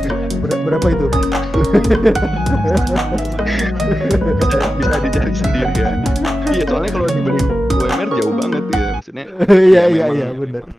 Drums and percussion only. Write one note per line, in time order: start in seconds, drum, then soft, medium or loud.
0.03 closed hi-hat soft
0.10 cross-stick loud
0.30 closed hi-hat medium
0.51 closed hi-hat medium
0.82 kick loud
0.82 closed hi-hat medium
1.13 kick loud
1.13 closed hi-hat medium
1.23 cross-stick medium
1.23 closed hi-hat medium
1.33 clap loud
1.54 kick loud
1.65 closed hi-hat medium
1.84 kick loud
1.84 closed hi-hat medium
1.95 cross-stick loud
2.15 kick loud
2.15 closed hi-hat medium
2.46 kick loud
2.46 closed hi-hat medium
2.77 kick loud
2.77 closed hi-hat medium
2.87 closed hi-hat medium
2.98 clap loud
3.18 closed hi-hat medium
3.25 closed hi-hat medium
3.32 closed hi-hat soft
3.39 cross-stick loud
3.59 closed hi-hat medium
3.80 closed hi-hat medium
4.11 kick loud
4.11 closed hi-hat loud
4.41 kick loud
4.41 closed hi-hat medium
4.51 closed hi-hat medium
4.62 clap loud
4.82 kick loud
4.93 clap medium
4.93 closed hi-hat medium
5.13 kick loud
5.13 closed hi-hat medium
5.44 kick loud
5.44 closed hi-hat medium
5.75 kick loud
5.75 closed hi-hat medium
6.06 kick loud
6.06 closed hi-hat medium
6.16 closed hi-hat medium
6.26 clap loud
6.47 closed hi-hat medium
6.54 closed hi-hat medium
6.61 closed hi-hat soft
6.67 cross-stick loud
6.88 closed hi-hat medium
7.08 closed hi-hat medium
7.39 kick loud
7.39 closed hi-hat loud
7.70 kick loud
7.70 closed hi-hat medium
7.80 cross-stick medium
7.80 closed hi-hat medium
7.91 clap loud
8.22 closed hi-hat medium
8.42 closed hi-hat medium
8.52 cross-stick loud
8.73 kick loud
8.73 closed hi-hat medium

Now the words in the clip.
Ber- berapa itu? Bisa bisa dicari sendiri ya iya soalnya kalau dibandingin ke UMR jauh banget gitu maksudnya Iya Ya, iya iya benar.